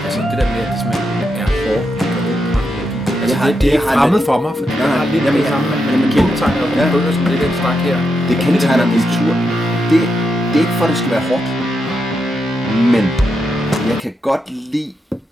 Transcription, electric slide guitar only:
0, 0, Header, 1, 2, 480
1, 0, Start_track
1, 0, Key_signature, -1, "minor"
1, 0, Tempo, 532860
1, 371, Time_signature, 4, 2, 24, 8
1, 12611, End_track
2, 0, Start_track
2, 0, Title_t, "Electric slide guitar"
2, 0, Program_c, 0, 29
2, 41, Note_on_c, 0, 74, 90
2, 142, Note_on_c, 0, 77, 105
2, 143, Note_off_c, 0, 74, 0
2, 1067, Note_off_c, 0, 77, 0
2, 1103, Note_on_c, 0, 74, 100
2, 1213, Note_off_c, 0, 74, 0
2, 1254, Note_on_c, 0, 72, 92
2, 1347, Note_on_c, 0, 69, 89
2, 1349, Note_off_c, 0, 72, 0
2, 1571, Note_off_c, 0, 69, 0
2, 1577, Note_on_c, 0, 70, 122
2, 2977, Note_off_c, 0, 70, 0
2, 3247, Note_on_c, 0, 72, 84
2, 3348, Note_on_c, 0, 69, 99
2, 3364, Note_off_c, 0, 72, 0
2, 3474, Note_off_c, 0, 69, 0
2, 3475, Note_on_c, 0, 72, 91
2, 3708, Note_on_c, 0, 70, 105
2, 3715, Note_off_c, 0, 72, 0
2, 4183, Note_off_c, 0, 70, 0
2, 12611, End_track
0, 0, End_of_file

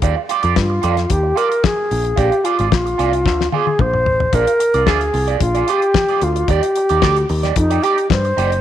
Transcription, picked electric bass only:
0, 0, Header, 1, 2, 480
1, 0, Start_track
1, 0, Tempo, 538117
1, 22, Time_signature, 4, 2, 24, 8
1, 7672, End_track
2, 0, Start_track
2, 0, Title_t, "Picked electric bass"
2, 0, Program_c, 0, 34
2, 21, Note_on_c, 0, 39, 84
2, 123, Note_off_c, 0, 39, 0
2, 390, Note_on_c, 0, 41, 76
2, 480, Note_off_c, 0, 41, 0
2, 506, Note_on_c, 0, 43, 88
2, 696, Note_off_c, 0, 43, 0
2, 746, Note_on_c, 0, 41, 91
2, 936, Note_off_c, 0, 41, 0
2, 986, Note_on_c, 0, 39, 84
2, 1176, Note_off_c, 0, 39, 0
2, 1707, Note_on_c, 0, 34, 86
2, 1897, Note_off_c, 0, 34, 0
2, 1944, Note_on_c, 0, 34, 96
2, 2046, Note_off_c, 0, 34, 0
2, 2314, Note_on_c, 0, 32, 81
2, 2431, Note_off_c, 0, 32, 0
2, 2431, Note_on_c, 0, 34, 80
2, 2619, Note_off_c, 0, 34, 0
2, 2666, Note_on_c, 0, 36, 74
2, 2906, Note_off_c, 0, 36, 0
2, 2906, Note_on_c, 0, 38, 74
2, 3097, Note_off_c, 0, 38, 0
2, 3388, Note_on_c, 0, 34, 87
2, 3622, Note_off_c, 0, 34, 0
2, 3622, Note_on_c, 0, 33, 89
2, 3814, Note_off_c, 0, 33, 0
2, 3865, Note_on_c, 0, 34, 95
2, 3966, Note_off_c, 0, 34, 0
2, 4229, Note_on_c, 0, 36, 81
2, 4347, Note_off_c, 0, 36, 0
2, 4347, Note_on_c, 0, 38, 92
2, 4537, Note_off_c, 0, 38, 0
2, 4581, Note_on_c, 0, 36, 83
2, 4774, Note_off_c, 0, 36, 0
2, 4825, Note_on_c, 0, 34, 76
2, 5016, Note_off_c, 0, 34, 0
2, 5547, Note_on_c, 0, 38, 85
2, 5737, Note_off_c, 0, 38, 0
2, 5783, Note_on_c, 0, 39, 93
2, 5885, Note_off_c, 0, 39, 0
2, 6159, Note_on_c, 0, 39, 80
2, 6246, Note_off_c, 0, 39, 0
2, 6267, Note_on_c, 0, 38, 88
2, 6457, Note_off_c, 0, 38, 0
2, 6508, Note_on_c, 0, 39, 89
2, 6698, Note_off_c, 0, 39, 0
2, 6750, Note_on_c, 0, 41, 88
2, 6939, Note_off_c, 0, 41, 0
2, 7228, Note_on_c, 0, 43, 93
2, 7418, Note_off_c, 0, 43, 0
2, 7469, Note_on_c, 0, 30, 90
2, 7672, Note_off_c, 0, 30, 0
2, 7672, End_track
0, 0, End_of_file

